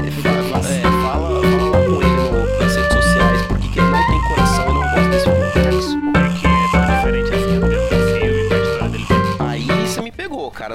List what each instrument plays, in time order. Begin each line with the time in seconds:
Already playing: analog synth bass D2
0.25 clean electric guitar F#4 A4 D5, high conga, short guiro
0.40 analog synth bass A1, short guiro
0.55 analog synth bass F#2, low conga, long guiro
0.70 high conga
0.84 analog synth bass D2, clean electric guitar F#4 A4 C5, high conga, short guiro
1.00 short guiro
1.14 analog synth bass D2, long guiro
1.28 clarinet F#4
1.43 clean electric guitar F#4 A4 D5, high conga, short guiro
1.58 analog synth bass A1, clarinet F#4, short guiro
1.73 analog synth bass F#2, clarinet C5, low conga, long guiro
1.87 clarinet F#4, high conga
2.01 analog synth bass D2, clean electric guitar F#4 A4 C5, clarinet C5, high conga, short guiro
2.16 clarinet C5, short guiro
2.32 analog synth bass G1, clarinet A#4, long guiro
2.46 clarinet C5
2.60 clean electric guitar G4 A#4 D5, clarinet D5, high conga, short guiro
2.75 analog synth bass D2, clarinet D5, short guiro
2.91 analog synth bass A#1, low conga, long guiro
3.06 high conga
3.19 analog synth bass G1, clean electric guitar G4 A#4 C5, high conga, short guiro
3.35 short guiro
3.50 analog synth bass G1, low conga, long guiro
3.78 clean electric guitar G4 A#4 C5, high conga, short guiro
3.93 analog synth bass D2, clarinet A#5, short guiro
4.07 analog synth bass A#1, clarinet C6, low conga, long guiro
4.22 clarinet A#5
4.37 analog synth bass G1, clean electric guitar G4 A#4 C5, clarinet G5, high conga, low conga, short guiro
4.53 clarinet F5, short guiro
4.67 analog synth bass D2, clarinet C6, long guiro
4.82 clarinet F#5
4.96 clean electric guitar F#4 A4 D5, clarinet D5, high conga, short guiro
5.11 analog synth bass A1, clarinet C#5, short guiro
5.26 analog synth bass F#2, clarinet C5, low conga, long guiro
5.42 clarinet D5
5.55 analog synth bass D2, clean electric guitar F#4 A4 D5, clarinet C5, high conga, short guiro
5.71 clarinet F#4, short guiro
5.86 clarinet D4
6.01 clarinet D4
6.14 analog synth bass D2, clean electric guitar A4 C5 D5, high conga, long guiro
6.44 analog synth bass D2, clean electric guitar A4 C5 D5, clarinet C6, high conga, long guiro
6.73 analog synth bass D2, clean electric guitar A4 C5 D5, clarinet F#5, high conga, long guiro
6.88 analog synth bass D2, clean electric guitar A4 C5 D5, clarinet G5, high conga, long guiro
7.03 analog synth bass G1, clarinet A#4, long guiro
7.32 clarinet G4, clean electric guitar G4 A#4 D5, high conga, short guiro
7.47 analog synth bass D2, high conga, short guiro
7.61 analog synth bass A#1, clarinet A#4, long guiro
7.76 clarinet C5
7.90 analog synth bass G1, clean electric guitar G4 A#4 D5, clarinet A#4, high conga, short guiro
8.06 short guiro
8.20 analog synth bass G1, clarinet A4, long guiro
8.50 clean electric guitar G4 A#4 D5, clarinet A#4, high conga, short guiro
8.65 analog synth bass D2, short guiro
8.80 analog synth bass A#1, long guiro
9.10 analog synth bass G1, clean electric guitar G4 A#4 C5, high conga, low conga, short guiro
9.24 short guiro
9.39 analog synth bass D2, long guiro
9.69 clean electric guitar F#4 A4 D5, high conga, short guiro
9.84 analog synth bass A1, short guiro
9.99 analog synth bass F#2